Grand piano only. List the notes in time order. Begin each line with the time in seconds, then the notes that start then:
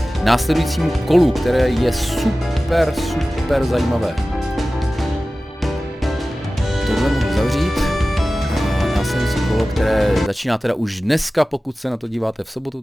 0.00 C5 A5
0.15 G2 D4 G4 B4 F#5
0.48 D4 G4 B4 F#5
0.80 D4 G4 B4 F#5
1.08 D4 G4 B4 F#5
1.48 D4 G4 B4 F#5
1.77 E3 E4 G#4 D5 F5
2.09 E4 G#4 D5 E5
2.41 E4 G#4 D5 F5
2.68 E4 G#4 D5 F5
3.10 E4 G#4 D5 F5
3.37 E3 C4 A4 B4 G5
3.70 C4 A4 B4 D5
3.78 C5 A5
4.02 B4 G5
4.19 G2
4.31 E4 G4 C5 G5
4.71 E4 G4 C5 A5
5.00 D3 D4 G4 B4 G5
5.63 D4 G4 B4
6.02 D4 G4 C5 E5
6.60 G2 D4 G4 B4
6.90 D4 G4 A4
7.22 D4 G4 B4
7.49 D4 G4 B4
7.89 D4 G4 D5
8.18 E3 G#3 B3 D4 E4 B4
8.49 G#3 B3 D4 E4 B4
8.81 G#3 B3 D4 E4 F#4
9.09 G#3 B3 D4 E4 G#4
9.49 G#3 B3 D4 E4 B4
9.76 A2 C4 E4 A4
10.08 C4 E4 A4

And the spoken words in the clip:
následujícímu kolu, které je super, super zajímavé. Tohle mohu zavřít a následující kolo, které začíná teda už dneska, pokud se na to díváte v sobotu,